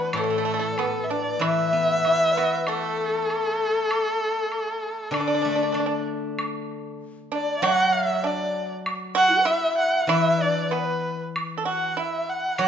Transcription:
0.00 0.78 E3 medium
0.00 0.13 B3 medium
0.00 0.13 B4 medium
0.00 0.15 B4 medium
0.13 2.04 A2 medium
0.13 0.49 A4 medium
0.13 high woodblock medium
0.17 0.23 A3 medium
0.17 1.05 A4 medium
0.24 0.29 A3 soft
0.30 0.37 A3 medium
0.38 0.44 A3 medium
0.45 0.52 A3 medium
0.54 0.58 A3 soft
0.59 0.66 A3 medium
0.72 0.78 D5 soft
0.77 1.08 B3 medium
0.77 1.43 B4 medium
0.77 high woodblock soft
0.77 low woodblock soft
1.04 1.11 E5 medium
1.10 1.39 D4 medium
1.10 1.44 D5 medium
1.39 3.28 E3 medium
1.39 2.32 E4 medium
1.39 2.32 E5 medium
1.39 2.69 E5 loud
1.39 high woodblock medium
1.73 2.98 B3 soft
2.05 3.30 E4 soft
2.05 high woodblock soft
2.31 2.70 B4 medium
2.31 2.34 D5 medium
2.37 2.66 B3 medium
2.37 3.61 F#4 soft
2.67 5.09 A3 medium
2.67 5.13 A4 medium
2.67 4.87 A4 medium
2.67 high woodblock medium
3.30 high woodblock soft
3.91 high woodblock medium
4.52 high woodblock soft
5.11 7.00 D3 medium
5.11 5.19 D4 medium
5.11 6.03 D5 medium
5.11 high woodblock medium
5.20 5.26 D4 soft
5.27 5.33 D4 soft
5.35 5.41 D4 soft
5.42 6.70 A3 soft
5.42 5.48 D4 soft
5.49 5.54 D4 soft
5.56 5.62 D4 soft
5.63 5.70 D4 soft
5.72 5.79 D4 soft
5.72 7.01 D4 soft
5.72 high woodblock soft
5.80 5.85 D4 soft
5.86 5.93 D4 soft
6.39 high woodblock medium
7.32 7.61 D4 medium
7.32 7.64 D5 medium
7.62 9.47 F#3 medium
7.62 8.21 F#4 medium
7.62 7.92 F#5 medium
7.62 7.94 F#5 loud
7.62 high woodblock medium
7.93 8.28 E5 medium
7.93 8.25 E5 medium
8.23 8.67 D4 medium
8.23 8.70 D5 medium
8.23 8.72 D5 medium
8.86 high woodblock medium
9.15 9.45 F#4 loud
9.15 9.29 F#5 medium
9.15 9.47 F#5 loud
9.29 9.34 E4 soft
9.35 9.37 F#4 soft
9.35 9.39 A4 soft
9.40 9.43 B4 medium
9.44 10.04 E4 medium
9.44 9.48 D5 medium
9.44 9.78 E5 loud
9.44 10.07 E5 medium
9.78 10.00 F#5 loud
10.00 10.11 F#5 medium
10.07 11.97 E3 medium
10.07 10.47 E4 medium
10.07 10.31 E5 medium
10.07 10.43 E5 loud
10.07 high woodblock medium
10.31 10.39 E5 medium
10.38 10.68 D5 medium
10.38 10.74 D5 medium
10.47 10.68 D4 medium
10.69 11.15 B3 medium
10.69 10.81 B4 medium
10.69 low woodblock soft
10.73 11.20 B4 medium
10.80 10.87 D5 medium
10.85 11.19 B4 medium
11.36 high woodblock medium
11.57 11.65 A4 medium
11.65 11.95 F#4 medium
11.65 11.95 F#5 medium
11.65 11.99 F#5 medium
11.97 12.55 E4 medium
11.97 12.31 E5 medium
12.29 12.58 F#5 medium
12.58 12.68 F#3 medium
12.58 12.68 F#4 medium
12.58 12.68 F#5 loud
12.58 12.68 F#5 medium
12.58 high woodblock medium

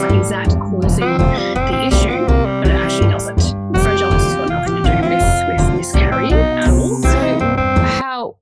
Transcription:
0.00 0.44 G3 loud
0.09 0.21 G2 medium
0.09 0.44 A2 medium
0.28 muted upright bass stroke medium
0.45 0.58 E2 medium
0.45 0.80 G2 medium
0.65 muted upright bass stroke medium
0.82 0.94 F1 loud
0.82 1.52 F2 medium
1.01 1.18 C4 loud
1.01 muted upright bass stroke medium
1.18 1.30 F1 medium
1.18 1.36 D3 medium
1.18 1.37 A3 medium
1.18 1.39 C4 medium
1.18 1.37 C4 medium
1.18 1.36 F4 loud
1.37 1.55 G3 medium
1.37 1.55 C4 soft
1.37 1.55 F4 medium
1.37 muted upright bass stroke medium
1.55 1.67 F1 loud
1.55 2.25 A2 loud
1.55 1.72 C4 loud
1.72 1.85 A1 medium
1.72 1.90 C4 medium
1.91 2.03 B1 medium
1.91 2.10 D3 medium
1.91 2.08 G3 medium
1.91 2.09 A3 medium
1.91 2.10 C4 loud
1.91 2.09 F4 loud
2.09 2.29 C4 medium
2.09 2.28 F4 medium
2.09 muted upright bass stroke medium
2.28 2.40 C2 loud
2.28 2.98 C3 medium
2.28 2.47 A#3 loud
2.45 2.63 G3 loud
2.45 muted upright bass stroke medium
2.64 2.76 C2 medium
2.64 2.83 E3 loud
2.64 3.35 G3 loud
2.64 2.83 A3 medium
2.64 2.83 C4 medium
2.64 2.82 E4 medium
2.82 3.01 C4 medium
2.82 3.01 E4 medium
2.82 muted upright bass stroke medium
3.01 3.13 G2 medium
3.01 3.37 A2 loud
3.19 muted upright bass stroke medium
3.37 3.49 E2 medium
3.37 3.73 G2 medium
3.56 muted upright bass stroke medium
3.74 3.86 F1 loud
3.74 4.45 F2 medium
3.74 4.45 G4 loud
3.92 muted upright bass stroke medium
4.10 4.22 F1 medium
4.10 4.29 D3 medium
4.10 4.29 A3 medium
4.10 4.29 C4 loud
4.10 4.28 F4 medium
4.29 4.48 C4 soft
4.29 4.47 F4 medium
4.29 muted upright bass stroke medium
4.47 4.59 F1 loud
4.47 5.17 A2 medium
4.47 4.68 F4 medium
4.65 4.77 A1 medium
4.65 4.87 G4 medium
4.84 4.96 A1 medium
4.84 5.02 D3 medium
4.84 5.02 A3 medium
4.84 5.02 C4 loud
4.84 5.02 F4 loud
5.02 5.21 C4 medium
5.02 5.73 F4 loud
5.02 5.20 F4 medium
5.02 muted upright bass stroke medium
5.20 5.32 F1 loud
5.20 5.90 F2 medium
5.38 muted upright bass stroke medium
5.56 5.68 F1 medium
5.56 5.75 D3 medium
5.56 5.75 A3 medium
5.56 5.76 C4 medium
5.56 5.75 F4 medium
5.75 5.94 C4 soft
5.75 5.93 F4 medium
5.75 muted upright bass stroke medium
5.93 6.06 C2 medium
5.93 6.29 A2 medium
5.93 6.11 G3 medium
6.12 6.30 C4 medium
6.12 muted upright bass stroke medium
6.30 6.42 B1 medium
6.30 6.65 B2 medium
6.30 6.66 D#4 loud
6.48 muted upright bass stroke medium
6.65 6.78 C2 loud
6.65 7.36 C3 medium
6.85 muted upright bass stroke medium
7.03 7.15 C2 medium
7.03 7.38 E3 medium
7.03 7.38 A3 medium
7.03 7.38 C4 loud
7.03 7.22 C4 medium
7.03 7.39 E4 loud
7.22 7.40 D#4 medium
7.22 muted upright bass stroke medium
7.39 7.52 C2 medium
7.39 8.01 G2 loud
7.39 7.57 C4 loud
7.58 7.70 E2 loud
7.58 8.01 C4 loud
7.76 7.88 E2 medium
7.76 8.01 E3 medium
7.76 8.01 A3 medium
7.76 8.01 C4 loud
7.76 8.01 E4 loud
7.95 muted upright bass stroke medium

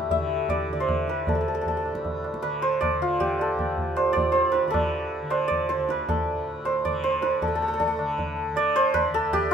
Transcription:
0.00 1.28 D2 medium
0.00 1.84 A2 medium
0.00 0.15 D3 medium
0.00 3.01 E4 medium
0.00 2.29 G4 medium
0.00 1.28 A4 medium
0.00 0.13 B4 medium
0.10 2.41 E5 medium
0.10 tabla tin medium
0.10 tabla ge medium
0.15 0.72 D3 medium
0.49 0.72 D5 medium
0.49 tabla na medium
0.49 tabla ge medium
0.69 2.41 D3 medium
0.69 2.80 D5 medium
0.69 tabla ge medium
0.80 1.15 C5 medium
0.89 tabla na medium
0.89 tabla ge medium
1.08 2.42 B4 medium
1.08 tabla te medium
1.27 3.54 D2 medium
1.27 1.35 A4 medium
1.27 tabla tin medium
1.27 tabla ge medium
1.35 1.40 A4 medium
1.41 1.48 A4 medium
1.48 1.54 A4 medium
1.55 1.61 A4 medium
1.61 1.68 A4 medium
1.66 1.77 A4 medium
1.66 tabla tin medium
1.66 tabla ge medium
1.77 3.41 A4 medium
1.85 4.09 A2 medium
1.85 tabla na medium
1.95 tabla ke medium
2.05 tabla tin medium
2.05 tabla ge medium
2.24 tabla na medium
2.34 tabla ke medium
2.41 2.98 D3 medium
2.41 2.68 B4 medium
2.41 tabla na medium
2.62 3.96 C5 medium
2.81 4.12 D5 medium
2.81 tabla na medium
2.81 tabla ge medium
2.98 4.65 D3 medium
2.98 6.36 F4 medium
3.20 6.34 G4 medium
3.20 tabla tin medium
3.20 tabla ge medium
3.39 4.70 A4 medium
3.39 tabla na medium
3.54 5.77 D2 medium
3.59 tabla na medium
3.59 tabla ge medium
3.78 tabla ge medium
3.96 4.32 C5 medium
3.96 tabla na medium
4.09 6.32 A2 medium
4.09 5.47 D5 medium
4.17 tabla tin medium
4.17 tabla ge medium
4.32 4.58 C5 medium
4.32 tabla te medium
4.52 4.67 B4 medium
4.52 tabla te medium
4.65 5.22 D3 medium
4.65 5.36 B4 medium
4.71 6.09 A4 medium
4.71 tabla na medium
4.71 tabla ge medium
5.22 6.88 D3 medium
5.30 5.69 C5 medium
5.30 tabla na medium
5.48 6.85 D5 medium
5.48 tabla tin medium
5.48 tabla ge medium
5.69 5.96 C5 medium
5.69 tabla te medium
5.77 9.06 D2 medium
5.89 6.71 B4 medium
5.89 tabla te medium
6.09 7.42 A4 medium
6.09 tabla na medium
6.09 tabla ge medium
6.33 7.42 A2 medium
6.65 7.03 C5 medium
6.65 tabla na medium
6.85 7.97 D3 medium
6.85 8.56 D5 medium
6.85 tabla tin medium
6.85 tabla ge medium
7.04 7.28 C5 medium
7.04 tabla te medium
7.22 8.82 B4 medium
7.22 tabla te medium
7.42 9.53 A2 medium
7.42 7.47 A4 medium
7.42 tabla tin loud
7.42 tabla ge medium
7.48 7.55 A4 medium
7.55 7.62 A4 medium
7.62 7.68 A4 medium
7.68 7.73 A4 medium
7.74 7.79 A4 medium
7.80 7.87 A4 medium
7.80 tabla tin medium
7.80 tabla ge medium
7.88 9.14 A4 medium
7.97 8.52 D3 medium
7.97 tabla na medium
8.18 tabla tin medium
8.18 tabla ge medium
8.52 9.53 D3 medium
8.52 tabla na medium
8.57 9.53 D5 loud
8.76 9.00 C5 loud
8.94 9.53 B4 loud
8.94 tabla na medium
8.94 tabla ge medium
9.07 9.53 D2 medium
9.14 9.53 A4 loud
9.33 9.53 G4 loud
9.33 tabla tin medium
9.33 tabla ge medium

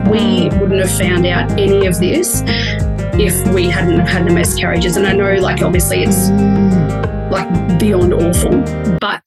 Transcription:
0.00 0.13 A#1 medium
0.00 0.49 D#3 medium
0.00 8.98 A#3 medium
0.00 0.49 C4 medium
0.00 3.09 G4 medium
0.05 0.36 A#3 medium
0.05 low conga medium
0.09 low conga medium
0.12 low conga soft
0.15 0.45 G2 medium
0.15 low conga soft
0.15 cabasa medium
0.37 0.50 G3 medium
0.37 cabasa soft
0.51 2.10 G#1 medium
0.51 3.11 C3 medium
0.51 0.68 G3 medium
0.51 kick loud
0.51 low conga medium
0.51 cabasa soft
0.70 0.83 G#3 medium
0.84 1.15 A#3 medium
0.84 cabasa medium
1.02 low conga medium
1.02 cabasa soft
1.17 1.33 C4 medium
1.17 cabasa soft
1.35 1.48 A#3 medium
1.49 1.66 G#3 medium
1.49 low conga medium
1.49 cabasa medium
1.52 low conga soft
1.56 low conga soft
1.58 low conga soft
1.60 low conga soft
1.64 1.81 G3 medium
1.64 low conga soft
1.64 cabasa soft
1.81 2.13 G#3 medium
1.81 kick loud
1.81 cross-stick medium
1.81 cabasa soft
2.00 low conga medium
2.15 2.31 A#3 medium
2.15 cabasa medium
2.33 3.08 G#1 medium
2.33 2.46 C4 medium
2.33 cabasa soft
2.47 2.64 A#3 medium
2.47 low conga medium
2.47 cabasa soft
2.66 2.97 G#3 medium
2.79 kick medium
2.79 cabasa medium
2.98 3.11 G3 medium
2.98 cabasa soft
3.12 4.71 F#1 medium
3.12 5.71 C#3 medium
3.12 3.29 F3 medium
3.12 5.71 F4 medium
3.12 kick loud
3.12 cabasa soft
3.31 3.44 F#3 medium
3.45 3.77 A#3 medium
3.45 low conga medium
3.45 cabasa medium
3.52 cabasa medium
3.57 cabasa soft
3.64 cabasa soft
3.68 cabasa soft
3.72 cabasa soft
3.74 cabasa soft
3.78 3.94 C#4 medium
3.78 cabasa soft
3.88 cabasa soft
3.92 cabasa soft
3.96 4.10 A#3 medium
3.96 low conga medium
4.11 4.27 F#3 medium
4.11 cabasa medium
4.29 4.42 F3 medium
4.29 cabasa soft
4.43 4.75 F#3 medium
4.43 kick loud
4.43 cross-stick medium
4.43 low conga medium
4.43 cabasa soft
4.76 4.92 A#3 medium
4.76 kick soft
4.76 cabasa soft
4.82 cabasa soft
4.87 cabasa soft
4.93 5.06 C#4 medium
4.93 low conga medium
4.93 cabasa medium
4.98 low conga medium
4.98 cabasa medium
5.04 5.24 A#3 medium
5.04 cabasa medium
5.08 5.34 A#1 medium
5.08 low conga soft
5.08 cabasa soft
5.17 low conga soft
5.26 5.57 F#3 medium
5.41 5.67 C#2 medium
5.41 cabasa medium
5.59 5.72 F3 medium
5.59 cabasa soft
5.72 7.31 G#1 medium
5.72 8.98 C3 medium
5.72 5.90 G3 medium
5.72 8.31 G4 medium
5.72 kick loud
5.72 cabasa soft
5.92 6.05 G#3 medium
6.06 6.37 A#3 medium
6.06 low conga medium
6.06 cabasa medium
6.24 cabasa soft
6.38 6.55 C4 medium
6.38 cabasa soft
6.56 6.69 A#3 medium
6.56 low conga medium
6.71 6.88 G#3 medium
6.71 cabasa medium
6.89 7.02 G3 medium
6.89 cabasa soft
7.03 7.35 G#3 medium
7.03 kick loud
7.03 cross-stick medium
7.03 low conga medium
7.03 cabasa soft
7.35 7.52 A#3 medium
7.35 cabasa medium
7.54 8.29 G#1 medium
7.54 7.67 C4 medium
7.54 low conga medium
7.54 cabasa soft
7.69 7.85 A#3 medium
7.69 cabasa soft
7.87 8.18 G#3 medium
8.01 kick medium
8.01 low conga medium
8.01 cabasa medium
8.19 8.33 G3 medium
8.19 cabasa soft
8.34 8.98 D#2 medium
8.34 8.51 G3 medium
8.34 8.98 G3 medium
8.34 8.98 D#4 medium
8.34 kick loud
8.34 cabasa soft
8.52 8.65 A#3 medium
8.52 low conga medium
8.66 8.98 C4 medium
8.66 cabasa medium
8.85 cabasa soft

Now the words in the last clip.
we wouldn't have found out any of this if we hadn't have had the miscarriages. And I know, like, obviously it's Mm. like beyond awful. But